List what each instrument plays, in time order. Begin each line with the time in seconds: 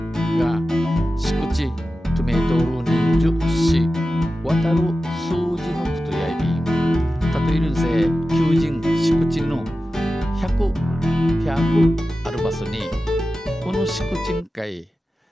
Already playing: upright bass A1, steel-string acoustic guitar A2
0.14 steel-string acoustic guitar E3 B3 C#4 E4
0.42 upright bass E2, steel-string acoustic guitar E2
0.69 steel-string acoustic guitar E3 B3 C#4 E4
0.85 steel-string acoustic guitar C#4 E4
0.96 upright bass G1, steel-string acoustic guitar G2
1.23 steel-string acoustic guitar D3 G3 B3 G4
1.38 steel-string acoustic guitar B3 G4
1.50 upright bass D2, steel-string acoustic guitar G2
1.78 steel-string acoustic guitar F#2
2.05 upright bass E1, steel-string acoustic guitar E2
2.32 steel-string acoustic guitar E3 G#3 B3 E4
2.59 upright bass B1, steel-string acoustic guitar B2
2.86 steel-string acoustic guitar E3 G#3 B3 E4
3.13 upright bass A1, steel-string acoustic guitar A2
3.40 steel-string acoustic guitar E3 B3 C#4 E4
3.68 upright bass E2, steel-string acoustic guitar E2
3.94 steel-string acoustic guitar E3 B3 C#4 E4
4.21 upright bass A1, steel-string acoustic guitar A2
4.49 steel-string acoustic guitar E3 B3 C#4 E4
4.76 upright bass E2, steel-string acoustic guitar E2
5.03 steel-string acoustic guitar E3 B3 C#4 E4
5.30 upright bass G1, steel-string acoustic guitar G2
5.57 steel-string acoustic guitar D3 G3 B3 G4
5.74 steel-string acoustic guitar B3 G4
5.85 upright bass D2, steel-string acoustic guitar D3
6.11 steel-string acoustic guitar D3 G3 B3 G4
6.26 steel-string acoustic guitar B3 G4
6.39 upright bass E1, steel-string acoustic guitar E2
6.66 steel-string acoustic guitar E3 G#3 B3 E4
6.94 upright bass C#2, steel-string acoustic guitar B2
7.21 upright bass B1, steel-string acoustic guitar E3 G#3 B3 E4
7.48 upright bass A1, steel-string acoustic guitar A2
7.75 steel-string acoustic guitar E3 B3 C#4 E4
8.02 upright bass E1, steel-string acoustic guitar E2
8.29 steel-string acoustic guitar E3 B3 C#4 E4
8.56 upright bass A1, steel-string acoustic guitar A2
8.83 steel-string acoustic guitar E3 B3 C#4 E4
9.11 upright bass E1, steel-string acoustic guitar B2
9.39 steel-string acoustic guitar A2
9.66 upright bass G1, steel-string acoustic guitar G2
9.93 upright bass A1, steel-string acoustic guitar D3 G3 B3 G4
10.21 upright bass G1, steel-string acoustic guitar G2
10.48 upright bass F#1, steel-string acoustic guitar F#2
10.75 upright bass E1, steel-string acoustic guitar E2
11.02 steel-string acoustic guitar E3 G#3 B3 E4
11.29 upright bass A1, steel-string acoustic guitar A2
11.56 steel-string acoustic guitar E3 B3 C#4 E4
11.83 upright bass A1
11.98 steel-string acoustic guitar C#5
12.09 steel-string acoustic guitar B4
12.25 steel-string acoustic guitar G#4
12.37 upright bass E1, steel-string acoustic guitar A4
12.53 steel-string acoustic guitar G4
12.66 steel-string acoustic guitar B4
12.80 steel-string acoustic guitar C5
12.92 upright bass A1, steel-string acoustic guitar C#5
13.07 steel-string acoustic guitar A4
13.19 steel-string acoustic guitar G4
13.34 steel-string acoustic guitar B4
13.46 upright bass B1, steel-string acoustic guitar C#5
13.61 steel-string acoustic guitar E4
13.73 upright bass A1, steel-string acoustic guitar A4
13.88 steel-string acoustic guitar C#5
14.00 upright bass G1, steel-string acoustic guitar D5
14.15 steel-string acoustic guitar B4
14.27 steel-string acoustic guitar A4